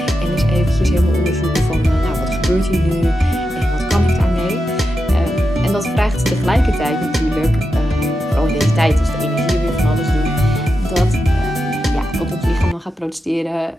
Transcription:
Already playing: ambient pad D3 A3 F#4, soft synth lead D5
0.08 nylon-string guitar E5, kick, snare, high conga, shaker
0.26 nylon-string guitar B4, shaker
0.37 upright bass A1, nylon-string guitar E4, low conga, claves, shaker
0.55 nylon-string guitar E4, shaker
0.67 nylon-string guitar E4, kick, swell, shaker
0.85 upright bass D2, nylon-string guitar D4, muted conga, high conga, claves, shaker
0.96 upright bass D2, nylon-string guitar E4, muted conga, shaker
1.14 nylon-string guitar A4, high conga, shaker
1.26 nylon-string guitar A4, claves, shaker
1.43 nylon-string guitar D5, shaker
1.55 upright bass A1, nylon-string guitar F#4, snare, muted conga, low conga, shaker
1.73 upright bass A1, nylon-string guitar B4, high conga, claves, shaker
1.85 upright bass E2, ambient pad E3 B3 F#4, nylon-string guitar E4, soft synth lead E5, kick, impact, claves, shaker
2.03 nylon-string guitar F#4, shaker
2.15 nylon-string guitar B3, shaker
2.32 nylon-string guitar D4, muted conga, claves, shaker
2.44 nylon-string guitar D4, kick, snare, high conga, shaker
2.62 nylon-string guitar D5, shaker
2.73 upright bass D2, nylon-string guitar E4, low conga, claves, shaker
2.91 nylon-string guitar E5, shaker
3.02 nylon-string guitar E4, soft synth lead F#5, kick, high conga, shaker
3.20 upright bass E2, nylon-string guitar D4, claves
3.32 nylon-string guitar B3, muted conga, shaker
3.50 nylon-string guitar B3, shaker
3.62 nylon-string guitar E5, kick, claves, shaker
3.79 nylon-string guitar D5, high conga
3.91 upright bass E1, nylon-string guitar E4, snare, low conga, shaker
4.08 nylon-string guitar E5, muted conga, claves, shaker
4.20 upright bass E2, nylon-string guitar E4, soft synth lead E5, kick, shaker
4.38 nylon-string guitar D4, shaker
4.50 nylon-string guitar E5, claves, shaker
4.67 nylon-string guitar B3, muted conga, shaker
4.79 nylon-string guitar E5, kick, snare, high conga, shaker
4.97 nylon-string guitar B4, claves, shaker
5.09 upright bass D2, nylon-string guitar E4, soft synth lead D5, low conga, shaker
5.26 nylon-string guitar E4, shaker
5.38 nylon-string guitar E4, kick, claves, shaker
5.55 upright bass B1, nylon-string guitar D4, high conga
5.67 nylon-string guitar E5, muted conga, shaker
5.85 nylon-string guitar B3, claves, shaker
5.97 nylon-string guitar E5, kick, shaker
6.14 upright bass B1, nylon-string guitar B4
6.26 nylon-string guitar D4, snare, muted conga, low conga, claves, shaker
6.43 nylon-string guitar E4, high conga, shaker
6.55 upright bass D2, ambient pad D3 A3 E4, nylon-string guitar E4, soft synth lead F#5, kick, shaker
6.73 nylon-string guitar F#4, claves, shaker
6.85 nylon-string guitar B3, shaker
7.02 nylon-string guitar D4, muted conga, shaker
7.14 nylon-string guitar D4, kick, snare, high conga, claves, shaker
7.32 nylon-string guitar D5, shaker
7.43 upright bass A1, nylon-string guitar E4, low conga, shaker
7.61 nylon-string guitar E5, claves, shaker
7.73 nylon-string guitar E4, soft synth lead D5, kick, high conga, shaker
7.90 upright bass D2, nylon-string guitar D4
8.02 nylon-string guitar B3, muted conga, claves, shaker
8.20 nylon-string guitar B3, shaker
8.32 nylon-string guitar E5, kick, shaker
8.49 nylon-string guitar D5, high conga, claves
8.61 upright bass A1, nylon-string guitar E4, snare, low conga, shaker
8.78 nylon-string guitar E5, muted conga, shaker
8.91 upright bass D2, nylon-string guitar E4, soft synth lead E5, kick, claves, shaker
9.08 nylon-string guitar D4, shaker
9.20 nylon-string guitar E5, shaker
9.37 nylon-string guitar B3, muted conga, claves, shaker
9.49 nylon-string guitar E5, kick, snare, high conga, shaker
9.67 nylon-string guitar B4, shaker
9.78 upright bass A1, nylon-string guitar E4, soft synth lead F#5, low conga, claves, shaker
9.96 nylon-string guitar E4, shaker
10.08 nylon-string guitar E4, kick, shaker
10.25 nylon-string guitar D4, high conga, claves
10.37 upright bass A1, nylon-string guitar D5, muted conga, shaker
10.55 nylon-string guitar A4, shaker
10.66 nylon-string guitar E4, kick, claves, shaker
10.85 nylon-string guitar E5, shaker
10.96 upright bass A1, nylon-string guitar F#4, snare, muted conga, low conga, shaker
11.14 upright bass D2, nylon-string guitar E4, high conga, claves, shaker
11.26 upright bass E2, ambient pad E3 F#3 B3, nylon-string guitar E4, soft synth lead G5, kick, claves, shaker
11.44 nylon-string guitar F#4, shaker
11.55 nylon-string guitar B3, shaker
11.73 nylon-string guitar D4, muted conga, claves, shaker
11.84 nylon-string guitar D4, kick, snare, high conga, shaker
12.02 nylon-string guitar D5, shaker
12.13 upright bass D2, nylon-string guitar E4, low conga, claves, shaker
12.31 nylon-string guitar E5, shaker
12.43 nylon-string guitar E4, soft synth lead A5, kick, high conga, shaker
12.60 upright bass E2, nylon-string guitar D4, claves

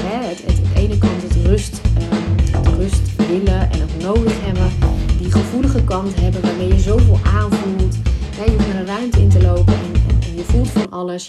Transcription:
0.10 closed hi-hat
0.22 open hi-hat
0.38 closed hi-hat
0.49 upright bass F#1, kick, closed hi-hat
0.64 snare, closed hi-hat
0.77 kick, closed hi-hat
0.92 upright bass F#1, closed hi-hat
1.03 snare
1.19 closed hi-hat
1.31 upright bass A1, kick, open hi-hat
1.45 kick, closed hi-hat
1.58 closed hi-hat
1.73 muted upright bass stroke, snare, closed hi-hat
1.85 upright bass A1, kick, closed hi-hat
2.00 snare, closed hi-hat
2.12 snare
2.27 upright bass F#1
2.39 upright bass E1, kick, open hi-hat
2.53 upright bass F1, closed hi-hat
2.66 upright bass F#1, kick, closed hi-hat
2.81 snare, closed hi-hat
2.92 upright bass F#1, kick, closed hi-hat
3.08 closed hi-hat
3.19 snare
3.46 upright bass A1, kick, closed hi-hat
3.60 kick, closed hi-hat
3.73 upright bass C#2, kick, closed hi-hat
3.88 snare, closed hi-hat
4.00 snare, closed hi-hat
4.15 upright bass B1, kick, snare, closed hi-hat
4.27 snare
4.44 upright bass D#1
4.55 upright bass E1, open hi-hat
4.70 closed hi-hat
4.82 upright bass F#1, kick, closed hi-hat
4.97 snare, closed hi-hat
5.09 kick, closed hi-hat
5.23 upright bass F#1, closed hi-hat
5.35 snare
5.51 closed hi-hat
5.63 upright bass A1, kick, open hi-hat
5.78 kick, closed hi-hat
5.91 closed hi-hat
6.05 muted upright bass stroke, snare, closed hi-hat
6.17 upright bass A1, kick, snare, closed hi-hat
6.32 snare, closed hi-hat
6.44 snare
6.59 upright bass F#1, closed hi-hat
6.71 upright bass E1, kick, open hi-hat
6.87 upright bass F1, closed hi-hat
6.98 upright bass F#1, kick, closed hi-hat
7.14 snare, closed hi-hat
7.26 upright bass F#1, kick, closed hi-hat
7.41 closed hi-hat
7.52 snare
7.68 closed hi-hat
7.79 upright bass A1, kick, closed hi-hat
7.94 closed hi-hat
8.06 upright bass C#2, kick, closed hi-hat
8.21 snare, closed hi-hat
8.33 snare, closed hi-hat
8.48 upright bass B1, kick, snare, closed hi-hat
8.59 snare
8.87 open hi-hat
9.02 closed hi-hat
9.14 upright bass F#1, kick, closed hi-hat
9.29 snare
9.41 kick, closed hi-hat
9.56 upright bass F#1, closed hi-hat
9.68 snare
9.84 closed hi-hat
9.95 upright bass A1, kick, closed hi-hat
10.10 kick, closed hi-hat
10.22 closed hi-hat
10.37 muted upright bass stroke, snare, closed hi-hat
10.49 upright bass A1, kick, snare, closed hi-hat
10.64 snare, closed hi-hat
10.76 snare

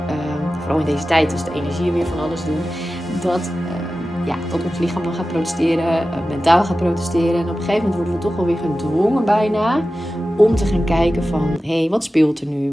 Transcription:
Already playing: synth drone F2 F3, synth texture G#4
10.52 synth drone F2 F3, cello section F3, synth texture F4, impact
10.88 cello section A#3
11.15 cello section G#4

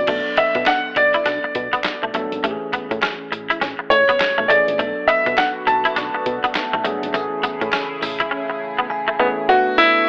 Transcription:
Already playing: tine electric piano E3 B3, grand piano D5
0.07 fm bass B1, tine electric piano F#3 B3 D4 A4, clean electric guitar A3, kick, closed hi-hat, crash
0.37 fm bass B2, clean electric guitar B3, grand piano E5, closed hi-hat
0.55 fm bass B2, muted clean electric guitar stroke, kick, closed hi-hat
0.66 clean electric guitar D4, grand piano F#5, snare, clap, closed hi-hat
0.96 fm bass B1, grand piano D5, muted clean electric guitar stroke, kick, closed hi-hat
1.14 clean electric guitar E4, closed hi-hat
1.26 fm bass B1, clean electric guitar D4, snare, closed hi-hat
1.44 muted clean electric guitar stroke
1.55 fm bass B2, kick, closed hi-hat
1.73 clean electric guitar B3, kick, closed hi-hat
1.84 muted clean electric guitar stroke, snare, clap, closed hi-hat
2.03 fm bass B1, clean electric guitar A3
2.14 fm bass G1, tine electric piano F#3 B3 D4 A4, clean electric guitar A3, closed hi-hat
2.32 fm bass G#1, closed hi-hat
2.43 fm bass A1, tine electric piano E3 A3 C#4 G4, clean electric guitar A3, closed hi-hat
2.51 tine electric piano G#4
2.73 fm bass A2, clean electric guitar B3, kick, closed hi-hat
2.91 fm bass A2, muted clean electric guitar stroke, kick, closed hi-hat
3.02 clean electric guitar C#4, snare, clap, closed hi-hat
3.32 fm bass A1, muted clean electric guitar stroke, closed hi-hat
3.50 clean electric guitar E4, closed hi-hat
3.61 fm bass A1, clean electric guitar C#4, snare, closed hi-hat
3.79 muted clean electric guitar stroke
3.90 fm bass A2, grand piano C#5, closed hi-hat
4.09 clean electric guitar B3, kick, closed hi-hat
4.20 muted clean electric guitar stroke, snare, clap, closed hi-hat
4.38 fm bass B1, clean electric guitar A3
4.48 fm bass A1, tine electric piano E3 A3 C#4 G#4, clean electric guitar A3, grand piano D5, closed hi-hat
4.68 fm bass A#1, closed hi-hat
4.78 fm bass B1, analog synth pad D3 A3 B3 F#4, tine electric piano F#3 B3 D4 A4, clean electric guitar A3, kick, closed hi-hat
5.08 fm bass B2, clean electric guitar B3, grand piano E5, closed hi-hat
5.26 fm bass B2, muted clean electric guitar stroke, kick, closed hi-hat
5.38 clean electric guitar D4, grand piano F#5, snare, clap, closed hi-hat
5.67 fm bass B1, grand piano A5, muted clean electric guitar stroke, kick, closed hi-hat
5.85 clean electric guitar E4, closed hi-hat
5.96 fm bass B1, clean electric guitar D4, snare, closed hi-hat
6.15 muted clean electric guitar stroke
6.26 fm bass B2, kick, closed hi-hat
6.44 clean electric guitar B3, kick, closed hi-hat
6.55 muted clean electric guitar stroke, snare, clap, closed hi-hat
6.73 fm bass B1, clean electric guitar A3
6.84 fm bass G1, tine electric piano F#3 B3 D4 G#4, clean electric guitar A3, closed hi-hat
7.03 fm bass G#1, closed hi-hat
7.14 fm bass A1, analog synth pad C#3 E4 G#4, tine electric piano E3 A3 C#4 G#4, clean electric guitar A3, closed hi-hat, tambourine
7.43 fm bass A2, clean electric guitar B3, kick, closed hi-hat, tambourine
7.61 fm bass A2, muted clean electric guitar stroke, kick, closed hi-hat
7.73 clean electric guitar C#4, snare, clap, closed hi-hat, tambourine
8.02 fm bass A1, muted clean electric guitar stroke, open hi-hat, tambourine
8.20 clean electric guitar E4, kick, closed hi-hat
8.31 clean electric guitar C#4
8.50 muted clean electric guitar stroke
8.79 clean electric guitar B3
8.90 tine electric piano G#5, muted clean electric guitar stroke
9.08 clean electric guitar A3
9.20 tine electric piano E3 A3 C#4 G#4 E5, clean electric guitar A3, grand piano B3
9.49 analog synth pad D3 A3 B3 F#4, tine electric piano A3 B3 D4 F#4 B4, grand piano F#4
9.78 grand piano E4

